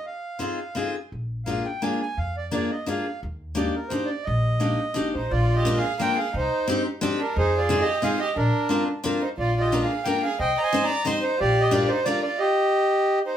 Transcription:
<<
  \new Staff \with { instrumentName = "Accordion" } { \time 3/4 \key bes \mixolydian \tempo 4 = 176 << { f''2~ f''8 r8 | r4 f''8 g''8 aes''8 aes''8 | f''8 d''8 d''8 ees''8 f''4 | r4 d''8 bes'8 c''8 d''8 |
ees''2~ ees''8 c''8 | \tuplet 3/2 { d''4 ees''8~ ees''8 f''4 } g''8 f''8 | c''4. r4 bes'8 | \tuplet 3/2 { c''4 d''8~ d''8 ees''4 } f''8 ees''8 |
bes'4. r4 c''8 | \tuplet 3/2 { d''4 ees''8~ ees''8 f''4 } g''8 f''8 | \tuplet 3/2 { g''8. bes''16 aes''8~ aes''8 bes''4 } c'''8 c''8 | \tuplet 3/2 { d''4 ees''8 } d''8 c''8 d''8 d''8 |
ees''2~ ees''8 c''8 | } \\ { r2. | r2. | r2. | r2. |
r2. | f'4. r4. | ees'4. r4. | aes'4. r4. |
d'4. r4. | f'4. r4. | ees''4. r4. | g'4. r4. |
g'2~ g'8 r8 | } >> }
  \new Staff \with { instrumentName = "Violin" } { \time 3/4 \key bes \mixolydian r2. | r2. | r2. | r2. |
r2 r8 ees'8 | \tuplet 3/2 { f'4 g'8~ g'8 aes'4 } bes'8 aes'8 | ees'4. r4 d'8 | \tuplet 3/2 { ees'4 f'8~ f'8 g'4 } aes'8 g'8 |
d'4. r4 ees'8 | \tuplet 3/2 { f'4 g'8~ g'8 aes'4 } bes'8 aes'8 | \tuplet 3/2 { c''8. d''16 c''8~ c''8 d''4 } ees''8 ees'8 | \tuplet 3/2 { f'4 g'8 } f'8 ees'8 f'8 f'8 |
r2 r8 ees'8 | }
  \new Staff \with { instrumentName = "Steel-string acoustic guitar" } { \time 3/4 \key bes \mixolydian r4 <c' ees' f' aes'>8 r8 <c' ees' f' aes'>8 r8 | r4 <bes d' f' aes'>8 r8 <bes d' f' aes'>8 r8 | r4 <bes d' f' aes'>8 r8 <bes d' f' aes'>8 r8 | r4 <bes d' ees' g'>8 r8 <bes d' ees' g'>8 r8 |
r4 <bes d' ees' g'>8 r8 <bes d' ees' g'>8 r8 | r4 <bes c' d' f'>8 r8 <bes c' d' f'>8 r8 | r4 <c' d' ees' g'>8 r8 <c' d' ees' g'>8 r8 | r4 <c' ees' f' aes'>8 r8 <c' ees' f' aes'>8 r8 |
r4 <c' d' f' bes'>8 r8 <c' d' f' bes'>8 r8 | r4 <bes d' f' bes'>8 r8 <bes d' f' bes'>8 r8 | r4 <c' ees' g' c''>8 r8 <c' ees' g' c''>8 r8 | r4 <d' f' g' bes'>8 r8 <d' f' g' bes'>8 r8 |
r2. | }
  \new Staff \with { instrumentName = "Upright bass" } { \clef bass \time 3/4 \key bes \mixolydian r2. | bes,,2 r4 | f,2 r4 | ees,2 r4 |
bes,,2 g,,8 bes,,8 | bes,,2 r4 | c,8 r2 r8 | f,2 r4 |
bes,,8 r2 r8 | bes,,2 r4 | c,8 r2 r8 | bes,,2 r4 |
r2. | }
>>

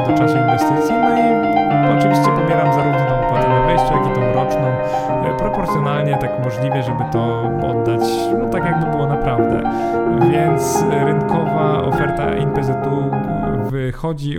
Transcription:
<<
  \new Staff \with { instrumentName = "Upright piano" } { \time 3/4 \key ees \major \tempo 4 = 106 << { r2. | r2. | r2. | r2. |
r2. | <f''' g'''>2. | r2. | <f''' aes'''>2. | } \\ { f''16 bes'16 f''16 g''16 bes''16 bes'16 f''16 g''16 f''16 bes'16 f''16 g''16 | f''16 c''16 f''16 bes''16 c'''16 c''16 f''16 bes''16 f''16 c''16 f''16 bes''16 | ees''16 c''16 ees''16 g''16 c'''16 c''16 ees''16 g''16 ees''16 c''16 ees''16 g''16 | ees''16 c''16 ees''16 aes''16 c'''16 c''16 ees''16 aes''16 ees''16 c''16 ees''16 aes''16 |
bes''16 g''16 f''16 bes'16 g''16 f''16 bes'16 bes,16 g''16 f''16 bes'16 bes,16 | bes''16 g''16 f''16 bes'16 g''16 f''16 bes'16 bes,16 g''16 f''16 bes'16 bes,16 | aes''16 f''16 aes'16 c16 aes''16 f''16 aes'16 c16 aes''16 f''16 aes'16 c16 | aes''16 f''16 aes'16 c16 aes''16 f''16 aes'16 c16 aes''16 f''16 aes'16 c16 | } >> }
  \new Staff \with { instrumentName = "Upright piano" } { \clef bass \time 3/4 \key ees \major ees4 ees'2 | d4 bes2 | c4 g2 | c4 aes2 |
ees,8 bes,8 bes8 bes8 bes8 bes,8 | ees,8 bes8 bes8 bes,8 bes8 bes8 | f,8 c8 aes8 aes8 aes8 c8 | f,8 aes8 aes8 c8 aes8 aes8 | }
>>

